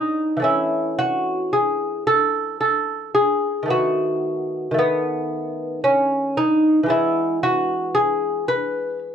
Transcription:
0.00 0.35 E3 soft
0.00 0.38 G#3 soft
0.00 0.42 D#4 medium
0.37 3.62 E3 soft
0.37 3.64 A3 soft
0.42 3.66 C#4 soft
0.42 0.97 E4 medium
0.99 1.51 F#4 medium
1.53 2.05 G#4 medium
2.07 2.59 A4 medium
2.61 3.13 A4 medium
3.15 3.68 G#4 medium
3.63 4.70 D#3 soft
3.63 4.73 A3 soft
3.68 4.74 B3 soft
3.68 4.75 F#4 medium
4.71 6.83 D#3 soft
4.71 6.84 A3 soft
4.79 5.81 B3 medium
5.84 6.35 C#4 medium
6.37 6.88 D#4 medium
6.83 9.15 E3 soft
6.83 9.15 G#3 soft
6.88 9.15 B3 soft
6.88 7.41 E4 medium
7.43 7.94 F#4 medium
7.95 8.46 G#4 medium
8.48 8.99 B4 medium

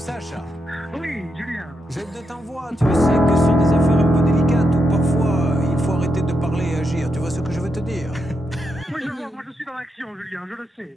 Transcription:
0.00 2.71 E2 medium
0.00 2.75 G#3 soft
0.00 2.75 B3 soft
0.00 2.76 E4 soft
0.00 1.97 G#4 soft
0.00 2.01 E5 medium
2.81 7.24 E1 medium
2.85 7.28 B1 soft
2.90 7.34 E3 soft
2.95 7.38 G#3 soft
3.00 7.43 B3 soft
3.04 7.48 E4 soft

